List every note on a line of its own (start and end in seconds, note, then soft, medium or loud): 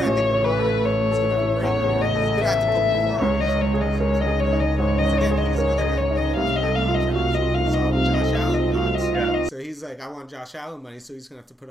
0.00 3.21 C#3 medium
0.04 3.23 A1 medium
0.04 1.59 A1 medium
0.04 2.41 A3 medium
0.04 3.21 E4 medium
0.04 0.45 C#5 medium
0.04 6.36 C#5 medium
0.33 0.74 C#5 medium
0.44 0.86 B4 medium
0.59 1.01 A4 soft
0.85 1.11 B4 soft
0.85 1.62 C#5 medium
1.11 1.53 A4 medium
1.37 1.79 E4 medium
1.63 2.05 E2 medium
1.63 2.03 C#5 medium
1.89 2.31 C#5 medium
2.01 2.43 D#5 medium
2.15 2.57 A4 medium
2.41 3.20 A3 medium
2.41 2.68 B4 soft
2.41 3.20 E5 medium
2.68 3.10 A4 medium
2.95 3.21 E4 medium
3.21 6.37 C#2 medium
3.21 4.75 C#2 medium
3.21 3.43 G#3 medium
3.21 6.32 C#4 medium
3.21 6.35 D#4 medium
3.21 3.42 C#5 medium
3.40 3.63 D#3 medium
3.40 3.62 D#5 medium
3.48 3.90 C#5 medium
3.61 3.82 G#3 medium
3.61 3.82 C#5 medium
3.74 4.16 G#4 medium
3.81 4.01 D#3 medium
3.81 4.00 D#5 medium
4.00 4.23 G#3 medium
4.00 4.27 A#4 soft
4.00 4.22 C#5 medium
4.20 4.42 D#3 medium
4.20 4.41 D#5 medium
4.26 4.69 G#4 medium
4.40 4.62 G#3 medium
4.40 4.61 C#5 medium
4.53 4.95 D#4 medium
4.60 4.80 D#3 medium
4.60 4.78 D#5 medium
4.79 5.21 G#2 medium
4.79 5.01 G#3 medium
4.79 4.99 C#5 medium
4.98 5.21 D#3 medium
4.98 5.19 D#5 medium
5.05 5.47 C#5 medium
5.17 5.40 G#3 medium
5.17 5.39 C#5 medium
5.31 5.73 G#4 medium
5.37 5.58 D#3 medium
5.37 5.56 D#5 medium
5.57 5.79 G#3 medium
5.57 5.84 A#4 soft
5.57 5.79 C#5 medium
5.78 6.00 D#3 medium
5.78 5.99 D#5 medium
5.84 6.26 G#4 medium
5.97 6.19 G#3 medium
5.97 6.18 C#5 soft
6.11 6.37 D#4 medium
6.16 6.37 D#3 medium
6.16 6.35 D#5 medium
6.36 9.49 C2 medium
6.36 7.90 C2 medium
6.36 6.57 A3 medium
6.36 9.49 D#4 medium
6.36 9.49 F4 medium
6.36 9.49 C5 medium
6.36 6.57 F5 medium
6.56 6.78 C4 medium
6.56 6.76 D#5 medium
6.63 7.05 A4 medium
6.75 6.98 A3 medium
6.75 6.96 F5 medium
6.88 7.30 F4 soft
6.94 7.15 C4 medium
6.94 7.13 D#5 medium
7.14 7.38 A3 medium
7.14 7.41 F#4 soft
7.14 7.36 F5 medium
7.34 7.58 C4 soft
7.34 7.55 D#5 medium
7.41 7.83 F4 medium
7.54 7.77 A3 medium
7.54 7.75 F5 medium
7.68 8.10 D#4 soft
7.73 7.95 C4 soft
7.73 7.93 D#5 soft
7.93 8.37 C3 soft
7.93 8.18 A3 medium
7.93 8.15 F5 medium
8.14 8.38 C4 medium
8.14 8.36 D#5 soft
8.21 8.64 A4 soft
8.34 8.58 A3 soft
8.34 8.55 F5 soft
8.48 8.91 F4 soft
8.53 8.75 C4 soft
8.53 8.74 D#5 soft
8.74 8.98 A3 medium
8.74 9.01 F#4 soft
8.74 8.96 F5 medium
8.94 9.18 C4 soft
8.94 9.15 D#5 soft
9.01 9.43 F4 soft
9.14 9.37 A3 soft
9.14 9.35 F5 soft
9.28 9.49 D#4 soft
9.34 9.49 C4 soft
9.34 9.49 D#5 soft